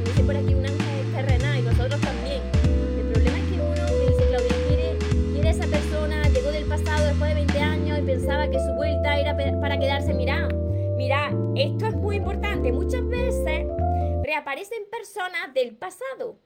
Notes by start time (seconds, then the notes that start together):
Already playing: F#2 C4 E4 F4 G4 A4
0.06 snare, ride
0.15 G2 G3 A3 D4 F4 A4, kick, ride
0.22 B3
0.48 kick
0.67 ride
0.79 A2, snare, hi-hat pedal, ride
1.29 kick, ride
1.40 B2, ride
1.71 A2, kick, snare
1.91 ride
2.02 B1 D5 G5, snare, hi-hat pedal, ride
2.23 B4 E5
2.53 A4 D5, kick, snare, ride
2.62 C2 B3 C4 D4 E4 B4, kick, ride
3.15 kick, ride
3.27 E2, snare, hi-hat pedal, ride
3.59 D5
3.76 ride
3.87 D2 B4, ride
4.08 kick
4.19 C2, kick, snare
4.38 ride
4.50 D#2, snare, hi-hat pedal, ride
4.70 kick
4.82 G#4
5.01 snare, ride
5.10 E2 G3 B3 D4 E4 B4, kick, ride
5.17 G#3
5.43 kick
5.62 ride
5.74 D2, snare, hi-hat pedal, ride
6.24 kick, ride
6.35 B1, ride
6.67 E2
6.86 ride
6.97 E2, hi-hat pedal, ride
7.48 snare, ride
7.57 F2 G3 C4 E4 F4 A4
8.21 D2 C5
8.54 E5
8.72 E2
8.83 E2
9.44 F2 G3 C4 E4 F4 A4
9.78 D5
10.05 E2 F#3 D4 E4 F#4 A#4
10.10 G3 D5
10.69 G2
11.20 A2
11.29 A2 G3 C#4 E4 F4 A4
11.93 F2 B4 E5
12.12 C#5 G5
12.23 C#2 B4 F5
12.43 B4 E5
12.53 D2 C4 D4 F4 G4
12.63 A4
13.16 C2 C5
13.49 D5
13.68 E2 E5
13.79 E2 F5
14.01 D5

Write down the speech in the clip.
Me dicen por aquí un ángel terrenal y vosotros también. El problema es que uno me dice, Claudia, quiere, quiere esa persona, llegó del pasado después de 20 años y pensaba que su vuelta era para quedarse. Mira, mira, esto es muy importante. Muchas veces reaparecen personas del pasado.